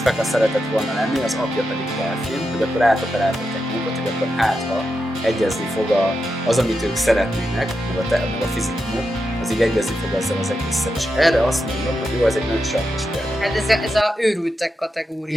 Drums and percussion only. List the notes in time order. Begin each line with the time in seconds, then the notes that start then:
0.06 cajon bass
0.42 cajon slap
0.79 cajon slap
1.16 cajon slap
1.51 cajon slap
1.88 cajon slap
2.24 cajon bass
2.61 cajon slap
2.97 cajon slap
3.34 cajon slap
3.70 cajon slap
4.06 cajon slap
4.42 cajon bass
4.79 cajon slap
5.16 cajon slap
5.51 cajon bass, cajon slap
5.88 cajon slap
6.24 cajon slap
6.61 cajon bass
6.97 cajon slap
7.71 cajon slap
8.06 cajon slap
8.42 cajon slap
8.79 cajon bass
9.16 cajon slap
9.51 cajon slap
9.88 cajon slap
10.24 cajon slap
10.61 cajon slap
10.97 cajon bass
11.33 cajon slap
11.69 cajon slap
12.06 cajon slap
12.42 cajon slap
12.79 cajon slap
13.14 cajon bass
13.51 cajon slap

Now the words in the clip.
feka szeretett volna lenni, az apja pedig delfin, hogy akkor átoperáltatják magukat, hogy akkor hát, ha egyezni fog a, az, amit ők szeretnének, meg a, te, meg a fizikumuk, az így egyezni fog ezzel az egésszel. És erre azt mondom, hogy jó, ez egy nagyon sarkos példa. Hát ez a, ez a őrültek kategória.